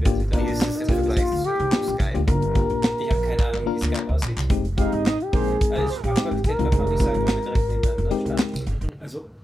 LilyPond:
<<
  \new Staff \with { instrumentName = "Analog synth lead" } { \time 4/4 \key f \dorian \tempo 4 = 108 r8 d'8. ees'16 f'8 f'8 g'4 r8 | bes'2.~ bes'8 r8 | r8 ees'8. g'16 aes'8. aes'8 g'8. bes'8~ | bes'2.~ bes'8 r8 | }
  \new Staff \with { instrumentName = "Horn section" } { \time 4/4 \key f \dorian r1 | r1 | r8 <c' f' aes' f''>16 <c' ees' aes' ees''>16 <c' ees' aes' ees''>16 r16 <aes c' g' c''>8 r16 <bes g' bes'>16 <aes c' g' c''>16 r4 r16 | r1 | }
  \new Staff \with { instrumentName = "FM electric piano" } { \time 4/4 \key f \dorian <bes d' f' g'>16 r16 <bes d' f' bes'>8 r8 <bes d' f' g'>8. r8. <bes d' f' g'>8 r16 <bes d' f' g'>16 | <bes d' f' bes'>16 r16 <bes d' f' g'>4 r4 <bes d' f' bes'>8. r8. | <aes c' ees' g'>16 r16 <aes c' ees' g'>8 r8 <aes c' ees' bes'>8. r8. <aes c' ees' g'>8 r16 <aes c' ees' f'>16 | <aes c' ees' aes'>16 r16 <aes c' ees' f'>4 r4 <aes c' ees' g'>8. r8. | }
  \new Staff \with { instrumentName = "Upright bass" } { \clef bass \time 4/4 \key f \dorian g,,8. bes,,8 r16 c,8 r16 d,16 r16 c,16 r16 bes,,16 c,16 d,16 | g,,8. bes,,8 r16 bes,,8 r16 g,,16 r16 d,16 r16 d,16 bes,,16 c,16 | f,,8. aes,,8 r16 bes,,8 r16 c,16 r16 bes,,16 r16 aes,,16 bes,,16 c,16 | f,,8. aes,,8 r16 aes,,8 r16 f,,16 r16 c,16 r16 c,16 g,,16 f,,16 | }
  \new DrumStaff \with { instrumentName = "Drums" } \drummode { \time 4/4 <hh bd>16 hh16 <hh bd>16 hh16 <hc sn>16 hh16 <hho bd>16 hh16 <hh bd>16 hh16 hh16 hh16 <hc sn>16 hh16 <hh bd>16 hh16 | <hh bd>16 hh16 <hh bd>16 hh16 <hc sn>16 hh16 <hho bd>16 hh16 <hc bd>16 hc8 hc16 hc8 hc16 hc16 | <hh bd>16 hh16 <hh bd>16 hh16 <hc sn>16 hh16 <hho bd>16 hh16 <hh bd>16 hh16 hh16 hh16 <hc sn>16 hh16 <hh bd>16 hh16 | <hh bd>16 hh16 <hh bd>16 hh16 <hc sn>16 hh16 <hho bd>16 hh16 <hh bd>16 hh16 hh16 hh16 <hc sn>16 hh16 hh16 hh16 | }
>>